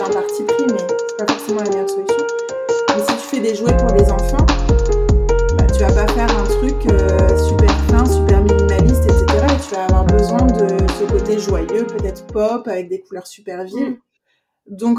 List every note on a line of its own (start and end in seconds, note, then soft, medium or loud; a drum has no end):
0.05 0.47 G#4 loud
0.05 closed hi-hat medium
0.12 closed hi-hat medium
0.29 closed hi-hat medium
0.48 0.66 A#4 loud
0.48 closed hi-hat medium
0.59 closed hi-hat medium
0.68 0.85 C5 medium
0.68 closed hi-hat medium
0.79 closed hi-hat medium
0.89 1.45 A#4 medium
0.89 closed hi-hat medium
0.99 closed hi-hat medium
1.09 closed hi-hat medium
1.19 closed hi-hat medium
1.29 snare loud
1.29 clap medium
1.29 closed hi-hat medium
1.39 closed hi-hat medium
1.49 1.66 G#4 medium
1.49 closed hi-hat medium
1.59 closed hi-hat medium
1.66 2.06 G4 medium
1.66 closed hi-hat medium
1.72 closed hi-hat medium
1.89 closed hi-hat medium
2.09 2.46 A#4 loud
2.09 closed hi-hat medium
2.19 closed hi-hat medium
2.29 closed hi-hat medium
2.39 closed hi-hat medium
2.49 2.66 C5 medium
2.49 closed hi-hat medium
2.69 2.86 A#4 medium
2.69 open hi-hat medium
2.79 closed hi-hat medium
2.89 3.65 C#5 medium
2.89 snare loud
2.89 clap medium
2.89 closed hi-hat medium
2.99 closed hi-hat medium
3.09 snare loud
3.09 clap medium
3.09 closed hi-hat medium
3.19 closed hi-hat soft
3.24 closed hi-hat medium
3.29 closed hi-hat medium
3.34 closed hi-hat medium
3.49 closed hi-hat medium
3.66 3.98 F1 loud
3.66 6.83 F3 medium
3.66 6.84 F4 medium
3.66 6.85 G#4 medium
3.66 3.86 C5 medium
3.66 kick loud
3.66 closed hi-hat medium
3.71 6.86 C5 medium
3.79 closed hi-hat medium
3.88 4.06 C#5 medium
3.88 closed hi-hat medium
3.99 4.30 F1 loud
3.99 kick medium
3.99 closed hi-hat medium
4.09 4.65 C5 medium
4.09 closed hi-hat medium
4.19 closed hi-hat medium
4.29 4.38 D#1 loud
4.29 closed hi-hat medium
4.39 4.68 F1 loud
4.39 kick loud
4.39 closed hi-hat medium
4.49 snare loud
4.49 clap medium
4.49 closed hi-hat medium
4.59 closed hi-hat medium
4.69 5.07 F1 loud
4.69 4.86 A#4 medium
4.69 kick loud
4.69 closed hi-hat medium
4.79 closed hi-hat medium
4.86 5.26 G#4 medium
4.86 closed hi-hat medium
4.92 closed hi-hat medium
5.09 5.50 F1 loud
5.09 kick loud
5.09 closed hi-hat medium
5.29 5.66 A#4 loud
5.29 closed hi-hat medium
5.39 closed hi-hat medium
5.49 5.58 F2 loud
5.49 closed hi-hat medium
5.59 5.68 F1 loud
5.59 kick medium
5.59 closed hi-hat medium
5.68 5.88 C2 loud
5.68 5.85 C5 medium
5.68 closed hi-hat medium
5.79 closed hi-hat medium
5.89 6.85 F1 loud
5.89 6.06 A#4 medium
5.89 kick medium
5.89 open hi-hat medium
5.99 closed hi-hat medium
6.09 6.26 G#4 medium
6.09 snare loud
6.09 clap medium
6.09 closed hi-hat medium
6.19 closed hi-hat medium
6.29 6.46 A#4 medium
6.29 snare loud
6.29 clap medium
6.29 closed hi-hat medium
6.39 closed hi-hat medium
6.46 6.87 G#4 loud
6.46 closed hi-hat medium
6.52 closed hi-hat medium
6.69 closed hi-hat medium
6.87 7.18 D#2 loud
6.87 10.04 D#3 medium
6.87 10.05 D#4 medium
6.87 10.05 G4 medium
6.87 7.06 A#4 loud
6.87 kick loud
6.87 closed hi-hat medium
6.91 10.06 A#4 medium
6.99 closed hi-hat medium
7.08 7.25 C5 medium
7.08 closed hi-hat medium
7.19 7.50 D#2 loud
7.19 kick medium
7.19 closed hi-hat medium
7.29 7.85 A#4 medium
7.29 closed hi-hat medium
7.39 closed hi-hat medium
7.49 7.58 G2 loud
7.49 closed hi-hat medium
7.59 7.88 C#2 loud
7.59 kick loud
7.59 closed hi-hat medium
7.69 snare loud
7.69 clap medium
7.69 closed hi-hat medium
7.79 closed hi-hat medium
7.89 8.27 D#2 loud
7.89 8.06 G#4 medium
7.89 kick loud
7.89 closed hi-hat medium
7.99 closed hi-hat medium
8.05 8.46 G4 medium
8.05 closed hi-hat medium
8.12 closed hi-hat medium
8.29 8.77 D#2 loud
8.29 kick loud
8.29 closed hi-hat medium
8.49 8.86 A#4 loud
8.49 closed hi-hat medium
8.59 closed hi-hat medium
8.69 closed hi-hat medium
8.79 8.88 D#3 loud
8.79 kick medium
8.79 closed hi-hat medium
8.89 9.08 D#2 loud
8.89 9.06 C5 medium
8.89 closed hi-hat medium
9.09 9.57 D#2 loud
9.09 9.26 A#4 medium
9.09 kick medium
9.09 open hi-hat medium
9.19 closed hi-hat medium
9.29 10.05 C#5 medium
9.29 snare loud
9.29 clap medium
9.29 closed hi-hat medium
9.39 closed hi-hat medium
9.49 snare loud
9.49 clap medium
9.49 closed hi-hat medium
9.59 closed hi-hat soft
9.64 closed hi-hat medium
9.69 closed hi-hat medium
9.74 closed hi-hat medium
9.89 10.08 D#2 loud
9.89 kick loud
9.89 closed hi-hat medium
10.06 13.23 F3 medium
10.06 13.26 F3 medium
10.06 13.26 G#3 medium
10.06 13.26 C4 medium
10.06 13.24 F4 medium
10.06 13.26 G#4 medium
10.06 13.25 G#4 medium
10.06 10.26 C5 medium
10.06 kick loud
10.06 closed hi-hat medium
10.11 13.26 C5 medium
10.19 closed hi-hat medium
10.29 10.46 C#5 medium
10.29 closed hi-hat medium
10.39 kick medium
10.39 closed hi-hat medium
10.48 11.05 C5 medium
10.48 closed hi-hat medium
10.59 closed hi-hat medium
10.69 closed hi-hat medium
10.79 kick loud
10.79 closed hi-hat medium
10.89 snare loud
10.89 clap medium
10.89 closed hi-hat medium
10.99 closed hi-hat medium
11.09 11.26 A#4 medium
11.09 kick medium
11.09 closed hi-hat medium
11.19 closed hi-hat medium
11.26 11.67 G#4 medium
11.26 closed hi-hat medium
11.32 closed hi-hat medium
11.49 kick loud
11.49 closed hi-hat medium
11.69 12.06 A#4 loud
11.69 closed hi-hat medium
11.79 closed hi-hat medium
11.89 closed hi-hat medium
11.99 kick medium
11.99 closed hi-hat medium
12.09 12.26 C5 medium
12.09 closed hi-hat medium
12.19 closed hi-hat medium
12.29 12.46 A#4 medium
12.29 kick medium
12.29 closed hi-hat medium
12.39 closed hi-hat soft
12.48 12.65 G#4 medium
12.48 snare loud
12.48 clap medium
12.48 closed hi-hat medium
12.59 closed hi-hat medium
12.69 12.86 A#4 medium
12.69 snare loud
12.69 clap medium
12.69 closed hi-hat medium
12.79 closed hi-hat medium
12.86 13.27 G#4 medium
12.86 closed hi-hat medium
12.92 closed hi-hat medium
13.09 closed hi-hat medium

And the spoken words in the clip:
un parti pris, mais c'est pas forcément la meilleure solution. Mais si tu fais des jouets pour les enfants, bah tu vas pas faire un truc euh, super fin, super minimaliste, etc. Et tu vas avoir besoin de ce côté joyeux, peut-être pop, avec des couleurs super vives. Mm. Donc